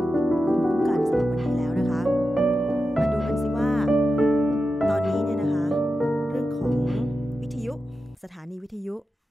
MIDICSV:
0, 0, Header, 1, 2, 480
1, 0, Start_track
1, 0, Key_signature, 2, "minor"
1, 0, Tempo, 643777
1, 850, Time_signature, 3, 2, 24, 8
1, 1315, Tempo, 609137
1, 4675, Tempo, 650759
1, 6240, End_track
2, 0, Start_track
2, 0, Title_t, "Grand piano"
2, 0, Program_c, 0, 0
2, 0, Control_c, 0, 64, 127
2, 0, Note_on_c, 0, 40, 29
2, 0, Note_on_c, 0, 55, 23
2, 0, Note_on_c, 0, 59, 22
2, 0, Note_on_c, 0, 64, 41
2, 0, Note_on_c, 0, 66, 45
2, 0, Note_on_c, 0, 67, 47
2, 85, Note_off_c, 0, 55, 0
2, 89, Note_off_c, 0, 59, 0
2, 101, Note_off_c, 0, 64, 0
2, 104, Note_on_c, 0, 62, 48
2, 112, Note_on_c, 0, 64, 25
2, 116, Note_on_c, 0, 59, 24
2, 220, Note_off_c, 0, 64, 0
2, 232, Note_on_c, 0, 64, 41
2, 234, Note_off_c, 0, 62, 0
2, 338, Note_off_c, 0, 59, 0
2, 352, Note_off_c, 0, 67, 0
2, 352, Note_on_c, 0, 67, 52
2, 358, Note_off_c, 0, 64, 0
2, 361, Note_on_c, 0, 59, 24
2, 364, Note_on_c, 0, 55, 25
2, 370, Note_on_c, 0, 64, 24
2, 477, Note_off_c, 0, 66, 0
2, 477, Note_on_c, 0, 66, 42
2, 480, Note_off_c, 0, 67, 0
2, 583, Note_off_c, 0, 59, 0
2, 585, Note_off_c, 0, 55, 0
2, 588, Note_off_c, 0, 64, 0
2, 591, Note_on_c, 0, 67, 49
2, 603, Note_on_c, 0, 59, 23
2, 604, Note_on_c, 0, 64, 25
2, 605, Note_off_c, 0, 66, 0
2, 718, Note_on_c, 0, 69, 47
2, 722, Note_off_c, 0, 67, 0
2, 822, Note_off_c, 0, 59, 0
2, 823, Note_off_c, 0, 64, 0
2, 841, Note_on_c, 0, 71, 54
2, 844, Note_off_c, 0, 69, 0
2, 848, Note_on_c, 0, 35, 34
2, 865, Control_c, 0, 64, 0
2, 869, Note_off_c, 0, 40, 0
2, 1011, Control_c, 0, 64, 127
2, 1077, Note_off_c, 0, 35, 0
2, 1086, Note_on_c, 0, 59, 28
2, 1087, Note_on_c, 0, 62, 29
2, 1293, Note_off_c, 0, 59, 0
2, 1293, Note_off_c, 0, 62, 0
2, 1312, Note_on_c, 0, 54, 27
2, 1316, Note_on_c, 0, 59, 26
2, 1317, Note_on_c, 0, 62, 29
2, 1529, Note_off_c, 0, 54, 0
2, 1531, Note_off_c, 0, 59, 0
2, 1532, Note_off_c, 0, 62, 0
2, 1544, Note_on_c, 0, 73, 57
2, 1550, Note_off_c, 0, 71, 0
2, 1557, Note_on_c, 0, 62, 28
2, 1558, Note_on_c, 0, 59, 27
2, 1771, Note_off_c, 0, 62, 0
2, 1772, Note_off_c, 0, 59, 0
2, 1788, Note_off_c, 0, 73, 0
2, 1789, Note_on_c, 0, 74, 60
2, 1796, Note_on_c, 0, 54, 27
2, 1799, Note_on_c, 0, 59, 30
2, 1806, Note_on_c, 0, 62, 31
2, 2010, Note_off_c, 0, 54, 0
2, 2011, Note_off_c, 0, 59, 0
2, 2015, Note_off_c, 0, 62, 0
2, 2039, Note_on_c, 0, 62, 31
2, 2040, Note_on_c, 0, 59, 30
2, 2251, Note_off_c, 0, 59, 0
2, 2251, Note_off_c, 0, 62, 0
2, 2260, Note_on_c, 0, 76, 64
2, 2269, Note_off_c, 0, 74, 0
2, 2270, Note_on_c, 0, 38, 36
2, 2287, Control_c, 0, 64, 0
2, 2428, Control_c, 0, 64, 127
2, 2505, Note_off_c, 0, 38, 0
2, 2515, Note_on_c, 0, 57, 31
2, 2517, Note_on_c, 0, 62, 33
2, 2731, Note_off_c, 0, 57, 0
2, 2732, Note_off_c, 0, 62, 0
2, 2749, Note_on_c, 0, 50, 29
2, 2752, Note_on_c, 0, 57, 29
2, 2754, Note_on_c, 0, 62, 34
2, 2966, Note_off_c, 0, 50, 0
2, 2967, Note_off_c, 0, 57, 0
2, 2968, Note_off_c, 0, 62, 0
2, 2980, Note_on_c, 0, 74, 59
2, 2987, Note_off_c, 0, 76, 0
2, 2988, Note_on_c, 0, 57, 31
2, 2997, Note_on_c, 0, 62, 31
2, 3206, Note_off_c, 0, 57, 0
2, 3210, Note_off_c, 0, 62, 0
2, 3220, Note_on_c, 0, 69, 64
2, 3226, Note_off_c, 0, 74, 0
2, 3232, Note_on_c, 0, 50, 30
2, 3232, Note_on_c, 0, 57, 32
2, 3239, Note_on_c, 0, 62, 33
2, 3458, Note_off_c, 0, 50, 0
2, 3458, Note_off_c, 0, 57, 0
2, 3461, Note_off_c, 0, 62, 0
2, 3475, Note_on_c, 0, 57, 28
2, 3479, Note_on_c, 0, 62, 31
2, 3705, Note_off_c, 0, 57, 0
2, 3708, Note_off_c, 0, 62, 0
2, 3714, Note_on_c, 0, 76, 66
2, 3727, Note_on_c, 0, 43, 37
2, 3729, Note_off_c, 0, 69, 0
2, 3746, Control_c, 0, 64, 0
2, 3876, Control_c, 0, 64, 127
2, 3959, Note_off_c, 0, 43, 0
2, 3967, Note_on_c, 0, 58, 29
2, 3967, Note_on_c, 0, 62, 32
2, 4176, Note_off_c, 0, 58, 0
2, 4176, Note_off_c, 0, 62, 0
2, 4199, Note_on_c, 0, 50, 28
2, 4202, Note_on_c, 0, 58, 29
2, 4206, Note_on_c, 0, 62, 30
2, 4411, Note_off_c, 0, 50, 0
2, 4413, Note_off_c, 0, 58, 0
2, 4415, Note_off_c, 0, 62, 0
2, 4425, Note_off_c, 0, 76, 0
2, 4425, Note_on_c, 0, 74, 48
2, 4432, Note_on_c, 0, 58, 28
2, 4437, Note_on_c, 0, 62, 29
2, 4650, Note_off_c, 0, 58, 0
2, 4652, Note_off_c, 0, 62, 0
2, 4656, Note_on_c, 0, 70, 53
2, 4667, Note_on_c, 0, 50, 28
2, 4667, Note_on_c, 0, 58, 27
2, 4671, Note_off_c, 0, 74, 0
2, 4673, Note_on_c, 0, 62, 32
2, 4878, Note_off_c, 0, 50, 0
2, 4878, Note_off_c, 0, 58, 0
2, 4881, Note_off_c, 0, 62, 0
2, 4894, Note_on_c, 0, 58, 24
2, 4896, Note_on_c, 0, 62, 27
2, 5104, Note_on_c, 0, 35, 29
2, 5113, Note_off_c, 0, 58, 0
2, 5114, Note_off_c, 0, 62, 0
2, 5117, Note_on_c, 0, 50, 21
2, 5123, Note_on_c, 0, 59, 21
2, 5131, Note_on_c, 0, 71, 43
2, 5132, Note_on_c, 0, 62, 23
2, 5134, Note_off_c, 0, 70, 0
2, 5158, Control_c, 0, 64, 0
2, 5281, Control_c, 0, 64, 127
2, 6240, Note_off_c, 0, 35, 0
2, 6240, Note_off_c, 0, 50, 0
2, 6240, Note_off_c, 0, 59, 0
2, 6240, Note_off_c, 0, 62, 0
2, 6240, Note_off_c, 0, 71, 0
2, 6240, End_track
0, 0, End_of_file